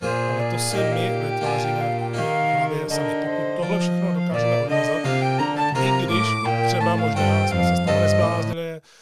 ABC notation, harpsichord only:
X:1
M:3/4
L:1/8
Q:1/4=85
K:Eb
V:1 name="Harpsichord"
[B,FA]2 [B,EG]2 [B,DF]2 | [B,EG]6 | [K:Bb] z2 [B,FB]2 [B,FB]2 | z2 [CFA]2 [CFA]2 |]
V:2 name="Harpsichord" clef=bass
B,,2 B,,2 B,,2 | E,2 D,2 F,2 | [K:Bb] B,, D, C, D, C, A,, | B,, A,, G,, F,, G,, A,, |]